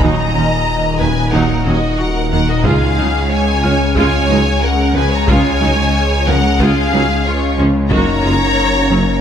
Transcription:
Already playing: detuned saw bass D#1, analog synth pad A#2 D#3 D#5 A#5, french horn section A#2 D#4, grand piano F#4 A#5
0.00 tuba D#2, cello section D#2, viola section F#3 D#4, violin section D#5 A#5, grand piano G#5, taiko
0.33 tuba D#2, cello section D#2, viola section C#4 F4
0.98 tuba D#2, cello section D#2, viola section D#3 F#3, violin section B4 G#5
1.31 tuba D#2, cello section D#2, viola section F#3 D#4, violin section A#4 F#5, taiko
1.65 tuba D#2, cello section D#2, viola section F#3 C#4, violin section F#4 D#5
1.98 grand piano F#4, violin section A#4 F#5
2.31 cello section D#2, tuba D#2, viola section D#3 A#3, violin section A#4 F#5
2.48 violin section F#4 D#5
2.63 detuned saw bass C#2, cello section C#2, tuba C#2, analog synth pad G#3 C#4 G#4 C#5, viola section G#3 F4, french horn section G#3, violin section G#4 F5, taiko
2.98 cello section C#2, tuba C#2, viola section F#3 D#4
3.30 french horn section C#4, violin section C#5 G#5
3.63 tuba C#2, cello section C#2, viola section C#4 F4, grand piano F6
3.95 tuba C#2, cello section C#2, viola section G#3 F4, violin section C#5 G#5, taiko
4.29 tuba C#2, cello section C#2, viola section F#3 D#4
4.62 violin section A#4 F#5
4.95 tuba C#2, cello section C#2, viola section F3 C#4, violin section B4 G#5
5.11 violin section C#5 A#5
5.28 cello section C#2, tuba C#2, viola section G#3 F4, violin section C#5 G#5, taiko
5.61 tuba C#2, cello section C#2, viola section F#3 D#4
6.26 tuba C#2, cello section C#2, viola section F3 C#4, violin section A#4 F#5
6.59 tuba C#2, cello section C#2, viola section G#3 F4, violin section G#4 F5, taiko
6.93 tuba C#2, cello section C#2, viola section F#3 D#4
7.25 violin section F4 C#5
7.58 tuba C#2, cello section C#2, viola section F3 C#4
7.90 tuba F#1, detuned saw bass F#1, cello section F#2, analog synth pad A#3 C#4 A#4 C#5, french horn section A#3 C#4, viola section A#3 F#4, grand piano D#4 D#5, violin section C#5 A#5, taiko
8.24 tuba F#1, cello section F#2, viola section G#3 F4
8.90 tuba F#1, cello section F#2, viola section F#3 C#4

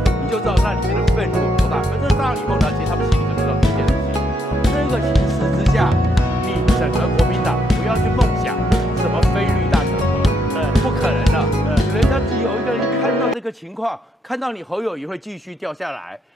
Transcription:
0.05 picked electric bass A#1, upright piano A#2 G#3 F#4 A#4, clean electric guitar F#4, kick, closed hi-hat
0.32 closed hi-hat
0.43 picked electric bass A#1, upright piano G#3 F#4 A#4
0.57 picked electric bass A#1, clean electric guitar A#4, kick, closed hi-hat
0.82 picked electric bass A#1, clean electric guitar G#4, closed hi-hat
0.94 upright piano G#3 F#4 A#4
1.07 picked electric bass A#1, kick, closed hi-hat
1.33 picked electric bass A#1, upright piano G#3 F#4 C#5, clean electric guitar F#4, closed hi-hat
1.58 picked electric bass A#1, kick, closed hi-hat
1.72 upright piano G#3 F#4 A#4
1.83 picked electric bass F#1, closed hi-hat
2.10 picked electric bass G#1, upright piano G#2 A#3 G#4 B4, clean electric guitar G#4, kick, closed hi-hat
2.36 closed hi-hat
2.48 picked electric bass G#1, upright piano A#3 G#4 C#5
2.61 picked electric bass G#1, clean electric guitar F#4, kick, snare, closed hi-hat
2.86 picked electric bass G#1, closed hi-hat
2.99 upright piano A#3 G#4 A#4
3.12 picked electric bass G#1, clean electric guitar F#4, kick, closed hi-hat
3.37 picked electric bass G#1, upright piano A#3 G#4 C#5, closed hi-hat
3.63 picked electric bass G#1, clean electric guitar E4, kick, snare, closed hi-hat
3.75 upright piano A#3 G#4 B4
3.88 picked electric bass C#2, upright piano C#3 B3 E4 C#5, kick, closed hi-hat
4.14 clean electric guitar G#4, closed hi-hat
4.39 closed hi-hat
4.51 picked electric bass C#2, upright piano B3 E4 C#5
4.64 picked electric bass C#2, clean electric guitar F#4, kick, snare, closed hi-hat
4.89 picked electric bass C#2, clean electric guitar E4, closed hi-hat
5.02 upright piano B3 E4 C#5
5.15 picked electric bass C#2, kick, snare
5.28 snare
5.40 picked electric bass C#2, upright piano B3 E4 C#5, high tom
5.53 high tom
5.66 picked electric bass C#2, clean electric guitar F#4, kick, mid tom
5.78 upright piano B3 E4 F#4, mid tom
5.92 picked electric bass A#1, floor tom
6.05 floor tom
6.16 picked electric bass B1, upright piano A#2 B2 D#4 B4, analog synth pad D#3 F#3 B4, clean electric guitar F#4, kick, crash
6.43 closed hi-hat
6.55 picked electric bass B1, closed hi-hat
6.67 picked electric bass B1, upright piano A#3 D#4 F#4, kick, snare, closed hi-hat
6.93 picked electric bass B1, upright piano A#2 D#4 B4, clean electric guitar G#4, closed hi-hat
7.19 picked electric bass B1, clean electric guitar F#4, kick, closed hi-hat
7.32 snare
7.44 picked electric bass B1, closed hi-hat
7.70 picked electric bass B1, clean electric guitar F#4, kick, snare, closed hi-hat
7.95 picked electric bass G#1, closed hi-hat, floor tom
8.20 picked electric bass A#1, upright piano A#2 G#3 F#4 A#4, analog synth pad F#3 G#3 C#4, clean electric guitar F#4, kick, closed hi-hat
8.47 closed hi-hat
8.59 picked electric bass A#1
8.71 picked electric bass A#1, upright piano G#3 F#4 A#4, kick, snare, closed hi-hat
8.96 picked electric bass A#1, upright piano G#3 F#4 C#5, clean electric guitar G#4, closed hi-hat
9.23 picked electric bass A#1, clean electric guitar F#4, kick, closed hi-hat
9.47 picked electric bass A#1, closed hi-hat, floor tom
9.73 picked electric bass A#1, clean electric guitar A#4, kick, snare, closed hi-hat
9.87 closed hi-hat
9.98 picked electric bass F#1, clean electric guitar C#5, closed hi-hat, floor tom
10.24 picked electric bass G#1, upright piano G#2 A#2 G#4 B4, clean electric guitar B4, kick, closed hi-hat
10.50 closed hi-hat
10.62 picked electric bass G#1, closed hi-hat
10.74 picked electric bass G#1, upright piano A#3 G#4 B4, kick, snare, closed hi-hat
11.00 picked electric bass G#1, upright piano A#3 G#4 A#4, clean electric guitar B4, closed hi-hat
11.27 picked electric bass G#1, clean electric guitar A#4, kick, closed hi-hat
11.40 snare
11.51 picked electric bass G#1, clean electric guitar G#4, closed hi-hat
11.77 picked electric bass G#1, clean electric guitar F#4, kick, snare, closed hi-hat
11.90 closed hi-hat
12.02 picked electric bass C#2, analog synth pad C#3 E4 D#5, upright piano C#3 B3 E4 C#5, kick, closed hi-hat, floor tom
12.28 clean electric guitar F#4, swell
12.78 upright piano B3 E4 C#5, clean electric guitar E4
13.04 upright piano B3 E4 A#4

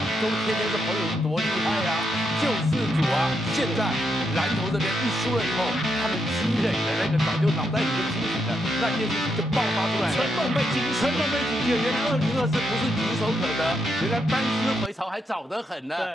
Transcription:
0.02 distorted electric guitar A2 E3
0.06 distorted electric guitar A3
0.48 distorted electric guitar A3
0.52 distorted electric guitar E3
0.64 distorted electric guitar A2 E3
0.68 distorted electric guitar A3
0.78 distorted electric guitar A3
0.82 distorted electric guitar E3
1.09 muted distorted electric guitar stroke
1.37 distorted electric guitar A3
1.41 distorted electric guitar E3
1.52 distorted electric guitar A2 E3 A3
1.68 muted distorted electric guitar stroke
1.81 distorted electric guitar A2 E3
1.85 distorted electric guitar A3
2.13 distorted electric guitar A2 E3 A3
2.26 distorted electric guitar A3
2.31 distorted electric guitar E3
2.42 distorted electric guitar A2 E3
2.57 muted distorted electric guitar stroke
2.73 distorted electric guitar A2 E3
2.89 muted distorted electric guitar stroke
3.02 distorted electric guitar C3 G3 C4
3.33 distorted electric guitar A2 E3
3.46 distorted electric guitar A2 E3
3.61 distorted electric guitar A2 E3
3.77 distorted electric guitar A2 E3
3.91 distorted electric guitar C3 G3 C4
4.21 distorted electric guitar A2 E3
4.35 distorted electric guitar G3 D4
4.51 distorted electric guitar A2 E3
4.66 muted distorted electric guitar stroke
4.80 distorted electric guitar A2 E3 A3
5.25 distorted electric guitar A2 E3
5.39 distorted electric guitar B2 F#3 B3
5.69 muted distorted electric guitar stroke
5.83 distorted electric guitar D3 A3 D4
6.13 distorted electric guitar A2 E3
6.27 distorted electric guitar F3 C4
6.43 distorted electric guitar A2 E3
6.57 distorted electric guitar A2 E3
6.72 distorted electric guitar A2 E3 A3
7.04 muted distorted electric guitar stroke
7.19 distorted electric guitar A2 E3
7.34 muted distorted electric guitar stroke
7.47 distorted electric guitar A2 E3
7.64 muted distorted electric guitar stroke
7.77 distorted electric guitar C3 G3 C4
8.08 distorted electric guitar A2 E3
8.21 distorted electric guitar A2 E3
8.35 distorted electric guitar A2 E3
8.50 distorted electric guitar A2 E3
8.64 distorted electric guitar C3 G3 C4
8.94 distorted electric guitar A2 E3
9.10 distorted electric guitar G3 D4
9.25 distorted electric guitar A2 E3
9.39 muted distorted electric guitar stroke
9.53 distorted electric guitar A2 E3 A3
9.99 distorted electric guitar A2 E3
10.12 distorted electric guitar B2 F#3 B3
10.44 muted distorted electric guitar stroke
10.58 distorted electric guitar D3 A3
10.71 distorted electric guitar B2 F#3 B3
11.01 distorted electric guitar F3 C4
11.17 distorted electric guitar G3 D4
11.31 distorted electric guitar D3 A3 D4
11.61 distorted electric guitar E3 B3
11.76 distorted electric guitar A2 E3
11.92 distorted electric guitar A2 E3
12.07 muted distorted electric guitar stroke
12.21 distorted electric guitar A2 E3
12.37 muted distorted electric guitar stroke
12.53 distorted electric guitar C3 G3 C4
12.81 distorted electric guitar A2 E3
12.96 distorted electric guitar A2 E3
13.11 distorted electric guitar A2 E3
13.27 distorted electric guitar A2 E3
13.41 distorted electric guitar C3 G3 C4
13.71 distorted electric guitar A2 E3
13.84 distorted electric guitar G3 D4
14.00 distorted electric guitar A2 E3
14.15 muted distorted electric guitar stroke
14.28 distorted electric guitar A2 E3 A3
14.72 distorted electric guitar A2 E3

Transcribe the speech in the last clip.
都天天是侯友谊多厉害啊，救世主啊！现在蓝头这边一输了以后，他们积累的那个早就脑袋里面清醒的那件事情就爆发出来了。春梦被惊醒，春梦被惊醒，原来二零二四不是举手可得，原来班师回朝还早得很呢。